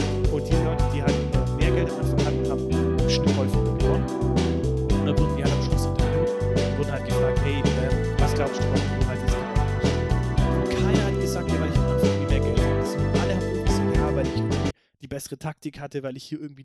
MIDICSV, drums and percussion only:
0, 0, Header, 1, 2, 480
1, 0, Start_track
1, 0, Key_signature, 1, "major"
1, 0, Tempo, 547945
1, 1413, Time_signature, 4, 2, 24, 8
1, 12883, End_track
2, 0, Start_track
2, 0, Title_t, "Drums"
2, 91, Note_on_c, 9, 42, 37
2, 179, Note_off_c, 9, 42, 0
2, 214, Note_on_c, 9, 36, 96
2, 219, Note_on_c, 9, 42, 56
2, 302, Note_off_c, 9, 36, 0
2, 306, Note_off_c, 9, 42, 0
2, 337, Note_on_c, 9, 42, 36
2, 425, Note_off_c, 9, 42, 0
2, 451, Note_on_c, 9, 36, 93
2, 460, Note_on_c, 9, 42, 88
2, 538, Note_off_c, 9, 36, 0
2, 547, Note_off_c, 9, 42, 0
2, 691, Note_on_c, 9, 42, 68
2, 697, Note_on_c, 9, 36, 84
2, 779, Note_off_c, 9, 42, 0
2, 784, Note_off_c, 9, 36, 0
2, 799, Note_on_c, 9, 42, 43
2, 887, Note_off_c, 9, 42, 0
2, 938, Note_on_c, 9, 38, 105
2, 1026, Note_off_c, 9, 38, 0
2, 1159, Note_on_c, 9, 42, 60
2, 1176, Note_on_c, 9, 36, 85
2, 1247, Note_off_c, 9, 42, 0
2, 1264, Note_off_c, 9, 36, 0
2, 1282, Note_on_c, 9, 42, 50
2, 1370, Note_off_c, 9, 42, 0
2, 1412, Note_on_c, 9, 42, 85
2, 1413, Note_on_c, 9, 36, 100
2, 1500, Note_off_c, 9, 42, 0
2, 1501, Note_off_c, 9, 36, 0
2, 1656, Note_on_c, 9, 42, 60
2, 1743, Note_off_c, 9, 42, 0
2, 1771, Note_on_c, 9, 42, 45
2, 1859, Note_off_c, 9, 42, 0
2, 1907, Note_on_c, 9, 38, 103
2, 1995, Note_off_c, 9, 38, 0
2, 2142, Note_on_c, 9, 42, 59
2, 2230, Note_off_c, 9, 42, 0
2, 2260, Note_on_c, 9, 42, 40
2, 2347, Note_off_c, 9, 42, 0
2, 2384, Note_on_c, 9, 42, 87
2, 2471, Note_off_c, 9, 42, 0
2, 2612, Note_on_c, 9, 42, 69
2, 2619, Note_on_c, 9, 36, 85
2, 2700, Note_off_c, 9, 42, 0
2, 2707, Note_off_c, 9, 36, 0
2, 2723, Note_on_c, 9, 42, 42
2, 2810, Note_off_c, 9, 42, 0
2, 2860, Note_on_c, 9, 38, 110
2, 2947, Note_off_c, 9, 38, 0
2, 3080, Note_on_c, 9, 42, 54
2, 3098, Note_on_c, 9, 36, 80
2, 3168, Note_off_c, 9, 42, 0
2, 3186, Note_off_c, 9, 36, 0
2, 3201, Note_on_c, 9, 42, 52
2, 3289, Note_off_c, 9, 42, 0
2, 3329, Note_on_c, 9, 42, 85
2, 3333, Note_on_c, 9, 36, 93
2, 3416, Note_off_c, 9, 42, 0
2, 3420, Note_off_c, 9, 36, 0
2, 3447, Note_on_c, 9, 42, 34
2, 3534, Note_off_c, 9, 42, 0
2, 3574, Note_on_c, 9, 42, 62
2, 3662, Note_off_c, 9, 42, 0
2, 3688, Note_on_c, 9, 42, 47
2, 3776, Note_off_c, 9, 42, 0
2, 3822, Note_on_c, 9, 38, 109
2, 3910, Note_off_c, 9, 38, 0
2, 4059, Note_on_c, 9, 42, 58
2, 4147, Note_off_c, 9, 42, 0
2, 4177, Note_on_c, 9, 42, 37
2, 4264, Note_off_c, 9, 42, 0
2, 4291, Note_on_c, 9, 36, 99
2, 4296, Note_on_c, 9, 42, 91
2, 4378, Note_off_c, 9, 36, 0
2, 4384, Note_off_c, 9, 42, 0
2, 4528, Note_on_c, 9, 42, 63
2, 4535, Note_on_c, 9, 36, 88
2, 4615, Note_off_c, 9, 42, 0
2, 4623, Note_off_c, 9, 36, 0
2, 4635, Note_on_c, 9, 42, 45
2, 4722, Note_off_c, 9, 42, 0
2, 4773, Note_on_c, 9, 38, 108
2, 4860, Note_off_c, 9, 38, 0
2, 4992, Note_on_c, 9, 42, 56
2, 5013, Note_on_c, 9, 36, 84
2, 5079, Note_off_c, 9, 42, 0
2, 5101, Note_off_c, 9, 36, 0
2, 5115, Note_on_c, 9, 42, 47
2, 5203, Note_off_c, 9, 42, 0
2, 5245, Note_on_c, 9, 42, 89
2, 5249, Note_on_c, 9, 36, 96
2, 5333, Note_off_c, 9, 42, 0
2, 5337, Note_off_c, 9, 36, 0
2, 5365, Note_on_c, 9, 42, 36
2, 5452, Note_off_c, 9, 42, 0
2, 5490, Note_on_c, 9, 42, 56
2, 5578, Note_off_c, 9, 42, 0
2, 5607, Note_on_c, 9, 42, 46
2, 5694, Note_off_c, 9, 42, 0
2, 5746, Note_on_c, 9, 38, 102
2, 5833, Note_off_c, 9, 38, 0
2, 5980, Note_on_c, 9, 42, 59
2, 6068, Note_off_c, 9, 42, 0
2, 6095, Note_on_c, 9, 42, 39
2, 6183, Note_off_c, 9, 42, 0
2, 6216, Note_on_c, 9, 42, 88
2, 6304, Note_off_c, 9, 42, 0
2, 6447, Note_on_c, 9, 42, 68
2, 6456, Note_on_c, 9, 36, 84
2, 6535, Note_off_c, 9, 42, 0
2, 6543, Note_off_c, 9, 36, 0
2, 6561, Note_on_c, 9, 42, 44
2, 6649, Note_off_c, 9, 42, 0
2, 6696, Note_on_c, 9, 38, 103
2, 6783, Note_off_c, 9, 38, 0
2, 6818, Note_on_c, 9, 42, 34
2, 6905, Note_off_c, 9, 42, 0
2, 6918, Note_on_c, 9, 42, 61
2, 6936, Note_on_c, 9, 36, 81
2, 7006, Note_off_c, 9, 42, 0
2, 7023, Note_off_c, 9, 36, 0
2, 7040, Note_on_c, 9, 42, 49
2, 7128, Note_off_c, 9, 42, 0
2, 7169, Note_on_c, 9, 42, 82
2, 7172, Note_on_c, 9, 36, 95
2, 7257, Note_off_c, 9, 42, 0
2, 7260, Note_off_c, 9, 36, 0
2, 7414, Note_on_c, 9, 42, 57
2, 7501, Note_off_c, 9, 42, 0
2, 7526, Note_on_c, 9, 42, 46
2, 7545, Note_on_c, 9, 38, 34
2, 7613, Note_off_c, 9, 42, 0
2, 7632, Note_off_c, 9, 38, 0
2, 7666, Note_on_c, 9, 38, 103
2, 7753, Note_off_c, 9, 38, 0
2, 7774, Note_on_c, 9, 42, 36
2, 7861, Note_off_c, 9, 42, 0
2, 7896, Note_on_c, 9, 36, 92
2, 7901, Note_on_c, 9, 42, 58
2, 7983, Note_off_c, 9, 36, 0
2, 7989, Note_off_c, 9, 42, 0
2, 8016, Note_on_c, 9, 42, 39
2, 8104, Note_off_c, 9, 42, 0
2, 8131, Note_on_c, 9, 36, 100
2, 8137, Note_on_c, 9, 42, 89
2, 8218, Note_off_c, 9, 36, 0
2, 8224, Note_off_c, 9, 42, 0
2, 8369, Note_on_c, 9, 42, 66
2, 8376, Note_on_c, 9, 36, 90
2, 8457, Note_off_c, 9, 42, 0
2, 8464, Note_off_c, 9, 36, 0
2, 8478, Note_on_c, 9, 42, 45
2, 8566, Note_off_c, 9, 42, 0
2, 8620, Note_on_c, 9, 38, 109
2, 8708, Note_off_c, 9, 38, 0
2, 8843, Note_on_c, 9, 42, 58
2, 8858, Note_on_c, 9, 36, 84
2, 8930, Note_off_c, 9, 42, 0
2, 8945, Note_off_c, 9, 36, 0
2, 8960, Note_on_c, 9, 42, 51
2, 9048, Note_off_c, 9, 42, 0
2, 9087, Note_on_c, 9, 42, 86
2, 9092, Note_on_c, 9, 36, 100
2, 9175, Note_off_c, 9, 42, 0
2, 9179, Note_off_c, 9, 36, 0
2, 9207, Note_on_c, 9, 42, 32
2, 9295, Note_off_c, 9, 42, 0
2, 9333, Note_on_c, 9, 42, 61
2, 9421, Note_off_c, 9, 42, 0
2, 9446, Note_on_c, 9, 42, 48
2, 9465, Note_on_c, 9, 38, 36
2, 9533, Note_off_c, 9, 42, 0
2, 9552, Note_off_c, 9, 38, 0
2, 9582, Note_on_c, 9, 38, 105
2, 9670, Note_off_c, 9, 38, 0
2, 9818, Note_on_c, 9, 42, 55
2, 9906, Note_off_c, 9, 42, 0
2, 9936, Note_on_c, 9, 42, 41
2, 10024, Note_off_c, 9, 42, 0
2, 10061, Note_on_c, 9, 42, 90
2, 10148, Note_off_c, 9, 42, 0
2, 10290, Note_on_c, 9, 42, 69
2, 10297, Note_on_c, 9, 36, 88
2, 10378, Note_off_c, 9, 42, 0
2, 10385, Note_off_c, 9, 36, 0
2, 10404, Note_on_c, 9, 42, 43
2, 10491, Note_off_c, 9, 42, 0
2, 10537, Note_on_c, 9, 38, 103
2, 10625, Note_off_c, 9, 38, 0
2, 10760, Note_on_c, 9, 42, 60
2, 10777, Note_on_c, 9, 36, 81
2, 10848, Note_off_c, 9, 42, 0
2, 10865, Note_off_c, 9, 36, 0
2, 10882, Note_on_c, 9, 42, 51
2, 10969, Note_off_c, 9, 42, 0
2, 11014, Note_on_c, 9, 36, 104
2, 11014, Note_on_c, 9, 42, 88
2, 11101, Note_off_c, 9, 36, 0
2, 11102, Note_off_c, 9, 42, 0
2, 11257, Note_on_c, 9, 42, 60
2, 11345, Note_off_c, 9, 42, 0
2, 11373, Note_on_c, 9, 42, 46
2, 11461, Note_off_c, 9, 42, 0
2, 11512, Note_on_c, 9, 38, 106
2, 11599, Note_off_c, 9, 38, 0
2, 11743, Note_on_c, 9, 42, 62
2, 11831, Note_off_c, 9, 42, 0
2, 11863, Note_on_c, 9, 42, 38
2, 11951, Note_off_c, 9, 42, 0
2, 11973, Note_on_c, 9, 36, 99
2, 11983, Note_on_c, 9, 42, 86
2, 12060, Note_off_c, 9, 36, 0
2, 12071, Note_off_c, 9, 42, 0
2, 12214, Note_on_c, 9, 42, 66
2, 12219, Note_on_c, 9, 36, 93
2, 12301, Note_off_c, 9, 42, 0
2, 12307, Note_off_c, 9, 36, 0
2, 12325, Note_on_c, 9, 42, 45
2, 12413, Note_off_c, 9, 42, 0
2, 12469, Note_on_c, 9, 38, 54
2, 12556, Note_off_c, 9, 38, 0
2, 12706, Note_on_c, 9, 38, 85
2, 12794, Note_off_c, 9, 38, 0
2, 12827, Note_on_c, 9, 38, 82
2, 12883, Note_off_c, 9, 38, 0
2, 12883, End_track
0, 0, End_of_file